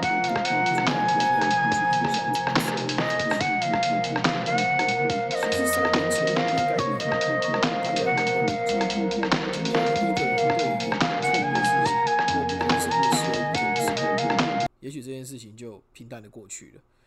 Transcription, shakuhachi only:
0.03 F#5
0.24 F#5
0.28 F5
0.45 F#5
0.87 G#5
2.98 D#5
3.41 F#5
3.62 F5
4.25 F5
4.46 F#5
5.10 F5
5.31 F5
5.35 D#5
6.36 F5
6.79 C#5
7.00 D#5
7.63 F5
8.05 F#5
8.48 F5
9.74 F5
10.17 F#5
10.38 F5
11.01 F5
11.22 F#5
11.43 G#5
11.85 A#5
12.07 G#5
12.70 G#5
12.91 A#5
13.12 D#5 F5
13.54 F#5
13.75 F5 F#5
13.97 D#5
14.18 F5

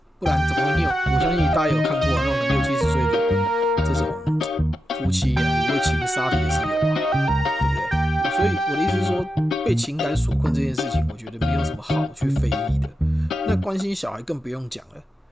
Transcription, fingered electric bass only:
0.26 D#2
0.75 D#2
0.90 muted fingered electric bass stroke
1.06 C#2
1.39 D#2
1.54 muted fingered electric bass stroke
1.70 D#3
2.03 D#2
2.19 C#2
2.50 C#2
2.83 D#2
3.31 G2
3.78 D#2
4.10 muted fingered electric bass stroke
4.27 D#3
4.59 D#2
5.05 F#2
5.22 C#2
5.36 D#2
5.86 D#2
6.33 D#2
6.65 muted fingered electric bass stroke
6.82 D#3
7.14 C#3
7.29 C#2
7.61 C#2
7.93 D#2
8.42 F#2
8.87 G2
9.19 muted fingered electric bass stroke
9.37 D#3
9.68 A#2
10.15 A#1
10.31 C#2
10.45 D#2
10.94 D#2
11.41 D#2
11.74 muted fingered electric bass stroke
11.90 D#3
12.22 C#3
12.37 C#2
12.69 C#2
13.01 D#2
13.49 F#2

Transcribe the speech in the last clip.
不然怎么会？你有？我相信大家有看过啊，那种可能六七十岁的这种。夫妻啊，也会情杀的也是有啊，对不对？所以我的意思是说，被情感所困这件事情，我觉得没有什么好去非议的。那关心小孩更不用讲了。